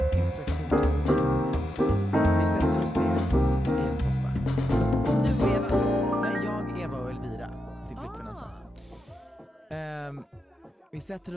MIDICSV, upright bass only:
0, 0, Header, 1, 3, 480
1, 0, Start_track
1, 0, Tempo, 351700
1, 184, Time_signature, 3, 2, 24, 8
1, 15115, End_track
2, 0, Start_track
2, 0, Title_t, "Upright bass"
2, 0, Program_c, 0, 32
2, 0, Note_on_c, 0, 38, 64
2, 157, Note_off_c, 0, 38, 0
2, 166, Note_on_c, 0, 41, 81
2, 458, Note_off_c, 0, 41, 0
2, 644, Note_on_c, 0, 39, 82
2, 1119, Note_off_c, 0, 39, 0
2, 1132, Note_on_c, 0, 38, 84
2, 1600, Note_off_c, 0, 38, 0
2, 1608, Note_on_c, 0, 36, 79
2, 1899, Note_off_c, 0, 36, 0
2, 2094, Note_on_c, 0, 39, 78
2, 2382, Note_off_c, 0, 39, 0
2, 2578, Note_on_c, 0, 43, 81
2, 3046, Note_off_c, 0, 43, 0
2, 3062, Note_on_c, 0, 41, 79
2, 3528, Note_off_c, 0, 41, 0
2, 3546, Note_on_c, 0, 39, 79
2, 4010, Note_off_c, 0, 39, 0
2, 4030, Note_on_c, 0, 41, 83
2, 4493, Note_off_c, 0, 41, 0
2, 4503, Note_on_c, 0, 36, 78
2, 4969, Note_off_c, 0, 36, 0
2, 4982, Note_on_c, 0, 38, 73
2, 5444, Note_off_c, 0, 38, 0
2, 5452, Note_on_c, 0, 36, 77
2, 5923, Note_off_c, 0, 36, 0
2, 5946, Note_on_c, 0, 29, 82
2, 6410, Note_off_c, 0, 29, 0
2, 6422, Note_on_c, 0, 33, 79
2, 6888, Note_off_c, 0, 33, 0
2, 6911, Note_on_c, 0, 36, 80
2, 7358, Note_off_c, 0, 36, 0
2, 7366, Note_on_c, 0, 34, 81
2, 7544, Note_off_c, 0, 34, 0
2, 7766, Note_on_c, 0, 34, 73
2, 12251, Note_off_c, 0, 34, 0
2, 15115, End_track
3, 0, Start_track
3, 0, Title_t, "Muted upright bass strokes"
3, 472, Note_on_c, 9, 29, 34
3, 609, Note_off_c, 9, 29, 0
3, 1948, Note_on_c, 9, 29, 36
3, 2084, Note_off_c, 9, 29, 0
3, 2415, Note_on_c, 9, 29, 36
3, 2551, Note_off_c, 9, 29, 0
3, 15115, End_track
0, 0, End_of_file